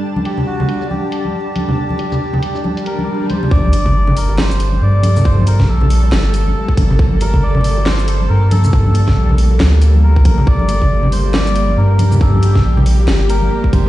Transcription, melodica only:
X:1
M:4/4
L:1/8
Q:"Swing 16ths" 1/4=138
K:Gm
V:1 name="Melodica"
z G ^F2 G4- | G4- G B2 c | d3 B c2 d2 | c B A4- A z |
z B d2 c2 B A- | A3 z3 B B | d3 c d2 B2 | A3 z2 B2 c |]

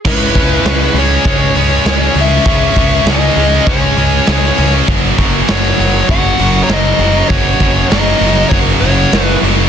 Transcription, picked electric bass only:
X:1
M:4/4
L:1/8
Q:1/4=99
K:C#dor
V:1 name="Picked electric bass" clef=bass
C,, C,, C,, C,, C,, C,, C,, C,, | C,, C,, C,, C,, C,, C,, C,, C,, | F,,, F,,, F,,, F,,, F,,, F,,, F,,, F,,, | F,,, F,,, F,,, F,,, F,,, F,,, F,,, F,,, |]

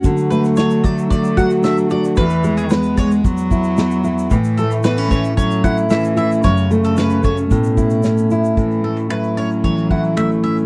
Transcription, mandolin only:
X:1
M:4/4
L:1/16
Q:1/4=113
K:A
V:1 name="Mandolin"
z2 B z c2 d z d2 f z e z d z | B2 z G B2 c z8 z | z2 A z B2 c z c2 f z e z e z | c2 z A B2 c z8 z |
z2 A z B2 c z c2 f z e z e z |]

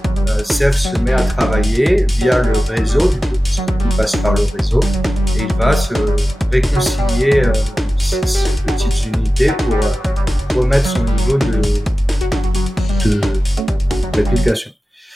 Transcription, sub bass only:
X:1
M:4/4
L:1/16
Q:1/4=132
K:Glyd
V:1 name="Sub bass" clef=bass
z F,,, F,,, z2 F,,, F,,, z2 F,,, F,,, F,,, z F,,, F,,, z | z F,,, F,,, z2 F,,, F,,, z2 F,,, F,,, F,,, z F,,, F,,, z | z F,,, F,,, z2 F,,, F,,, z2 F,,, F,,, F,,, z F,,, F,,, z | z F,,, F,,, z2 F,,, F,,, z2 F,,, F,,, F,,, z F,,, F,,, z |
z F,,, F,,, z2 F,,, F,,, z2 F,,, F,,, F,,, z F,,, F,,, z | z F,,, F,,, z2 F,,, F,,, z2 F,,, F,,, F,,, z F,,, F,,, z | z F,,, F,,, z2 F,,, F,,, z2 F,,, F,,, F,,, z F,,, F,,, z | z F,,, F,,, z2 F,,, F,,, z2 F,,, F,,, F,,, z F,,, F,,, z |]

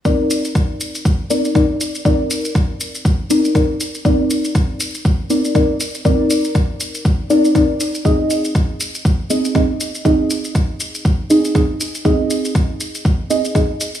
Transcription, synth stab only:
X:1
M:4/4
L:1/8
Q:"Swing 16ths" 1/4=120
K:Cm
V:1 name="Synth stab"
[CEBd]4- [CEBd] [CEBd] [CEBd] z | [CEBd]4- [CEBd] [CEBd] [CEBd] z | [CEBd]4- [CEBd] [CEBd] [CEBd] z | [CEBd]4- [CEBd] [CEBd] [CEBd] z |
[CEAe]4- [CEAe] [CEAe] [CEAe] z | [CEAe]4- [CEAe] [CEAe] [CEAe] z | [CEAe]4- [CEAe] [CEAe] [CEAe] z |]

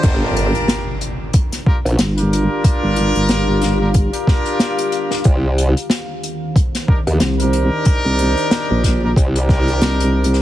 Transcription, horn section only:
X:1
M:4/4
L:1/16
Q:"Swing 16ths" 1/4=92
K:Gphr
V:1 name="Horn section"
[DFGBc]6 z4 [DFGB] z2 [DFGB]3- | [DFGB]6- [DFGB] [DFGB] z [DFGB]6- [DFGB] | z8 z2 [DEGB] z2 [DEGB]3- | [DEGB]6- [DEGB] [DEGB] z [DEGB]6- [DEGB] |]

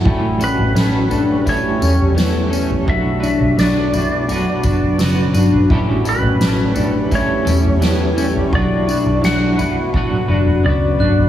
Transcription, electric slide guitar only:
X:1
M:4/4
L:1/8
Q:1/4=85
K:Amix
V:1 name="Electric slide guitar"
z B3 c4 | e2 d4- d z | z B3 c4 | d2 f4 d2 |]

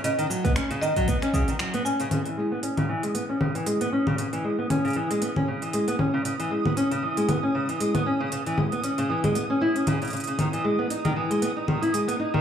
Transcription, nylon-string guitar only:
X:1
M:4/4
L:1/16
Q:"Swing 16ths" 1/4=116
K:C#m
V:1 name="Nylon-string guitar" clef=bass
C, D, F, B, C C, D, F, B, C C, D, F, B, C C, | C, E, G, B, C C, E, G, B, C C, E, G, B, C C, | C, E, G, B, C C, E, G, B, C C, E, G, B, C C, | C, E, G, B, C C, E, G, B, C C, E, G, B, C C, |
C, E, G, B, C C, E, G, B, C E C C, C, C, C, | D, E, G, B, D D, E, G, B, D D, E G, B, D D, |]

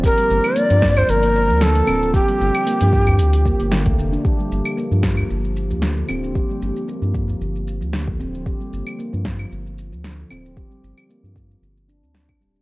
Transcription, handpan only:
X:1
M:4/4
L:1/16
Q:"Swing 16ths" 1/4=114
K:Gm
V:1 name="Handpan" clef=bass
G G, z2 B, F, z4 z F, D, F, C z | G G, z2 B, F, z4 B, B, D, A, D, D | G G, z2 B, F, z4 z F, D, F, C z | G G, z2 B, F, z4 z F, D, F, C z |
G G, z2 B, F, z4 z F, D, F, C z | G G, z2 B, F, z4 D C D D G, D |]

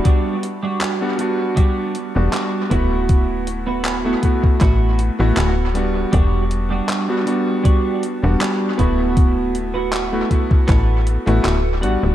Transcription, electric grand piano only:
X:1
M:4/4
L:1/16
Q:"Swing 16ths" 1/4=79
K:Em
V:1 name="Electric grand piano"
[G,B,DF]2 z3 [G,B,DF] [G,B,DF]4- [G,B,DF] [G,B,DF]3 [A,B,EF]2- | [A,B,EF]4- [A,B,EF] [A,B,EF] [A,B,EF]4- [A,B,EF] [A,B,EF]2 z [G,B,DF]2- | [G,B,DF]4- [G,B,DF] [G,B,DF] [G,B,DF]4- [G,B,DF] [G,B,DF]3 [A,B,EF]2- | [A,B,EF]4- [A,B,EF] [A,B,EF] [A,B,EF]4- [A,B,EF] [A,B,EF]2 z [G,B,DF]2 |]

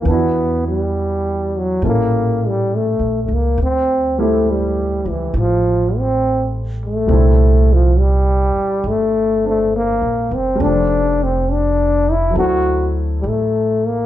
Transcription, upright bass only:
X:1
M:4/4
L:1/8
Q:"Swing" 1/4=68
K:Dm
V:1 name="Upright bass" clef=bass
E,,4 A,,,2- (3A,,, B,,, ^C,, | D,,3 _D,, A,,,4 | C,,3 z G,,,2- (3G,,, B,,, _G,,, | F,,,4 D,,2 A,,,2 |]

